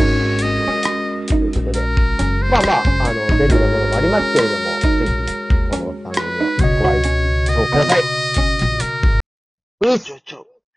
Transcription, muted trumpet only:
0, 0, Header, 1, 2, 480
1, 0, Start_track
1, 0, Key_signature, 5, "minor"
1, 0, Tempo, 882353
1, 1905, Time_signature, 4, 2, 24, 8
1, 5006, End_track
2, 0, Start_track
2, 0, Title_t, "Muted trumpet"
2, 0, Program_c, 0, 59
2, 0, Note_on_c, 0, 73, 88
2, 229, Note_on_c, 0, 75, 95
2, 237, Note_off_c, 0, 73, 0
2, 707, Note_off_c, 0, 75, 0
2, 955, Note_on_c, 0, 70, 75
2, 1319, Note_on_c, 0, 72, 83
2, 1327, Note_off_c, 0, 70, 0
2, 1673, Note_on_c, 0, 73, 86
2, 1681, Note_off_c, 0, 72, 0
2, 1912, Note_on_c, 0, 70, 91
2, 1920, Note_off_c, 0, 73, 0
2, 3209, Note_off_c, 0, 70, 0
2, 3321, Note_on_c, 0, 73, 67
2, 3360, Note_on_c, 0, 71, 88
2, 3368, Note_off_c, 0, 73, 0
2, 3594, Note_on_c, 0, 73, 91
2, 3602, Note_off_c, 0, 71, 0
2, 4074, Note_on_c, 0, 75, 99
2, 4083, Note_off_c, 0, 73, 0
2, 4794, Note_on_c, 0, 70, 91
2, 4802, Note_off_c, 0, 75, 0
2, 5006, Note_off_c, 0, 70, 0
2, 5006, End_track
0, 0, End_of_file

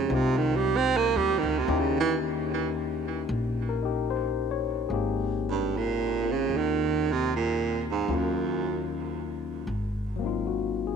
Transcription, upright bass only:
0, 0, Header, 1, 2, 480
1, 0, Start_track
1, 0, Key_signature, -4, "major"
1, 0, Tempo, 797872
1, 1020, Time_signature, 4, 2, 24, 8
1, 6592, End_track
2, 0, Start_track
2, 0, Title_t, "Upright bass"
2, 0, Program_c, 0, 32
2, 59, Note_on_c, 0, 36, 85
2, 675, Note_off_c, 0, 36, 0
2, 696, Note_on_c, 0, 39, 66
2, 847, Note_off_c, 0, 39, 0
2, 861, Note_on_c, 0, 38, 76
2, 1006, Note_off_c, 0, 38, 0
2, 1010, Note_on_c, 0, 39, 85
2, 1951, Note_off_c, 0, 39, 0
2, 1979, Note_on_c, 0, 34, 91
2, 2918, Note_off_c, 0, 34, 0
2, 2947, Note_on_c, 0, 32, 71
2, 3882, Note_off_c, 0, 32, 0
2, 3908, Note_on_c, 0, 39, 70
2, 4841, Note_off_c, 0, 39, 0
2, 4863, Note_on_c, 0, 39, 70
2, 5798, Note_off_c, 0, 39, 0
2, 5818, Note_on_c, 0, 32, 76
2, 6592, Note_off_c, 0, 32, 0
2, 6592, End_track
0, 0, End_of_file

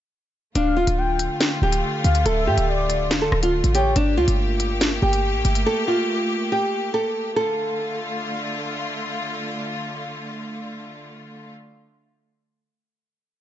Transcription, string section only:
0, 0, Header, 1, 2, 480
1, 0, Start_track
1, 0, Key_signature, -1, "minor"
1, 0, Tempo, 425532
1, 626, Time_signature, 4, 2, 24, 8
1, 15116, End_track
2, 0, Start_track
2, 0, Title_t, "String section"
2, 0, Program_c, 0, 48
2, 627, Note_on_c, 0, 50, 85
2, 627, Note_on_c, 0, 57, 76
2, 627, Note_on_c, 0, 65, 92
2, 4428, Note_off_c, 0, 50, 0
2, 4428, Note_off_c, 0, 57, 0
2, 4428, Note_off_c, 0, 65, 0
2, 4466, Note_on_c, 0, 57, 84
2, 4466, Note_on_c, 0, 58, 79
2, 4466, Note_on_c, 0, 67, 92
2, 8268, Note_off_c, 0, 57, 0
2, 8268, Note_off_c, 0, 58, 0
2, 8268, Note_off_c, 0, 67, 0
2, 8306, Note_on_c, 0, 57, 74
2, 8306, Note_on_c, 0, 65, 91
2, 8307, Note_on_c, 0, 50, 83
2, 13003, Note_off_c, 0, 65, 0
2, 13004, Note_off_c, 0, 50, 0
2, 13004, Note_off_c, 0, 57, 0
2, 15116, End_track
0, 0, End_of_file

